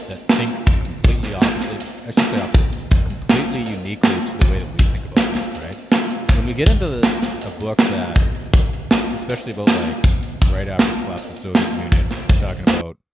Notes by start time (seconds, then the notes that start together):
0.11 closed hi-hat
0.29 snare, closed hi-hat
0.47 closed hi-hat
0.67 kick, closed hi-hat
0.85 closed hi-hat
1.04 kick, closed hi-hat
1.23 snare, closed hi-hat
1.42 snare, closed hi-hat
1.61 snare, closed hi-hat
1.80 closed hi-hat
1.98 closed hi-hat
2.17 snare, closed hi-hat
2.36 snare, closed hi-hat
2.54 kick, closed hi-hat
2.73 closed hi-hat
2.91 kick, closed hi-hat
3.10 closed hi-hat
3.29 snare, closed hi-hat
3.49 closed hi-hat
3.66 closed hi-hat
3.85 closed hi-hat
4.03 snare, closed hi-hat
4.22 closed hi-hat
4.41 kick, closed hi-hat
4.60 closed hi-hat
4.79 kick, closed hi-hat
4.97 closed hi-hat
5.17 snare, closed hi-hat
5.35 snare, closed hi-hat
5.55 closed hi-hat
5.72 closed hi-hat
5.92 snare, closed hi-hat
6.11 closed hi-hat
6.29 kick, snare, closed hi-hat
6.48 closed hi-hat
6.66 kick, closed hi-hat
6.86 closed hi-hat
7.03 snare, closed hi-hat
7.22 snare, closed hi-hat
7.41 closed hi-hat
7.60 closed hi-hat
7.79 snare, closed hi-hat
7.98 closed hi-hat
8.15 kick, closed hi-hat
8.35 closed hi-hat
8.54 kick, closed hi-hat
8.73 closed hi-hat
8.91 snare, closed hi-hat
9.11 closed hi-hat
9.30 closed hi-hat
9.49 closed hi-hat
9.67 snare, closed hi-hat
9.86 closed hi-hat
10.04 kick, closed hi-hat
10.23 closed hi-hat
10.42 kick, closed hi-hat
10.60 closed hi-hat
10.79 snare, closed hi-hat
10.99 closed hi-hat
11.18 closed hi-hat
11.36 closed hi-hat
11.55 snare, closed hi-hat
11.74 closed hi-hat
11.92 kick, closed hi-hat
12.11 snare, closed hi-hat
12.29 kick, closed hi-hat
12.48 closed hi-hat
12.67 snare, closed hi-hat